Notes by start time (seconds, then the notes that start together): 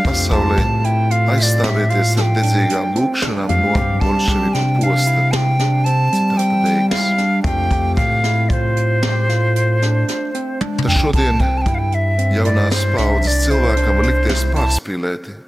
Already playing: D4 F5
0.04 F2 A3 C4 F4 G4, kick, closed hi-hat
0.30 F2 G4 A5, kick, closed hi-hat
0.58 A2, kick, closed hi-hat
0.84 E4 G5, closed hi-hat
1.11 F4 F5, closed hi-hat
1.37 E5, closed hi-hat
1.43 D5
1.64 G4 E5, snare, closed hi-hat
1.90 F4 F5, closed hi-hat
2.17 A5, snare, closed hi-hat
2.21 G5
2.43 D4, closed hi-hat
2.70 closed hi-hat
2.95 C4, closed hi-hat
3.22 D4, snare, closed hi-hat
3.48 F2 A3 C4 F4 G4 F5, closed hi-hat
3.74 G2 G3 C4 D4 G4, kick, closed hi-hat
4.00 G3 A5, kick, closed hi-hat
4.28 G3 G4, kick, snare, closed hi-hat
4.53 C3 D4 G5, snare, closed hi-hat
4.80 F5 G5, closed hi-hat
5.07 E4, closed hi-hat
5.31 A5, snare, closed hi-hat
5.35 G5
5.59 D4, snare, closed hi-hat
5.84 C4 A5, closed hi-hat
6.12 G3, closed hi-hat
6.37 C4 G5, closed hi-hat
6.65 closed hi-hat
6.90 E4 F5, snare, closed hi-hat
7.18 D4, snare, closed hi-hat
7.42 F2 A3 C4 F4 G4 G5, kick, closed hi-hat
7.71 F2 G4, kick, closed hi-hat
7.96 A2 F5, kick, closed hi-hat
8.24 E4, snare, closed hi-hat
8.49 F4 C5 D5, kick, closed hi-hat
8.76 closed hi-hat
9.03 G4, snare, closed hi-hat
9.29 F4, snare, closed hi-hat
9.56 closed hi-hat
9.82 D4, snare, closed hi-hat
10.08 snare, closed hi-hat
10.34 C4, closed hi-hat
10.61 D4, high tom
10.78 mid tom
10.87 F2 G5
10.96 kick
11.13 C2 A5, kick, closed hi-hat
11.39 C2 C4 G5, kick, closed hi-hat
11.58 A5
11.62 G5
11.66 G2 E4, kick, closed hi-hat
11.75 F5
11.79 G5
11.92 E5, closed hi-hat
12.18 C4, closed hi-hat
12.45 E4 D5, closed hi-hat
12.71 C5, snare, closed hi-hat
12.97 C2 D4 E5, snare, closed hi-hat
13.24 C2 D5 E5, closed hi-hat
13.50 E4 C5, closed hi-hat
13.77 D4, closed hi-hat
14.03 closed hi-hat
14.29 E4, snare, closed hi-hat
14.55 E4 A5, closed hi-hat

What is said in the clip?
pasaulē aizstāvēties ar dedzīgām lūkšanām no bolševiku posta. Citāta beigas. Tas šodien jaunās paudzes cilvēkam var likties pārspīlēti,